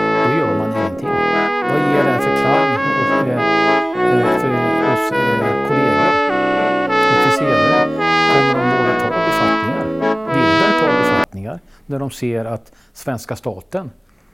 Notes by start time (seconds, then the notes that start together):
Already playing: A1 C#4 A4
0.14 A3 C#4 E4
0.41 E2 C#4
0.74 F#1 A3 C#4 E4
0.89 E1
1.02 E1 B3 G#4
1.33 G#3 B3 E4
1.62 C2 F#4
1.92 G#3 B3 E4
2.14 D4
2.19 C#2 C#4 G#4
2.50 G#3 C#4 E4
2.77 G#1 C#5
3.09 G#3 C#4 E4
3.37 A1 E4 G#4
3.65 A3 C#4 E4
3.93 B1 F#4
4.24 A3 C#4 E4 A4
4.50 E1 E4 G#4
4.79 G#3 B3 E4 A4
5.11 C#2 B4
5.39 G#3 B3 E4 G#4
5.68 D2 D4 A4
5.97 F#3 A3 D4
6.27 C2 F#4
6.55 F#3 A3 D4
6.85 B1 C#4 A4
7.14 F#3 B3 D#4
7.37 E5
7.42 D#2 D#5
7.70 F#3 B3 D#4
7.98 E2 B3 G#4
8.27 G#3 B3 E4
8.55 B1 F#4
8.84 G#3 B3 E4
9.11 A1 A3 E4
9.42 A3 C#4 E4
9.69 E2 C#4
10.00 A3 C#4 E4
10.27 E2 B3 E4
10.59 G#3 B3 E4
10.85 B1 D4
11.16 G#3 B3 E4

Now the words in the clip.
då gör man ingenting. Vad ger det här för klang hos, eh, eh för, hos eh, kollegor, officerare? Kommer de våga ta befattningar? Vill de ta befattningar när de ser att svenska staten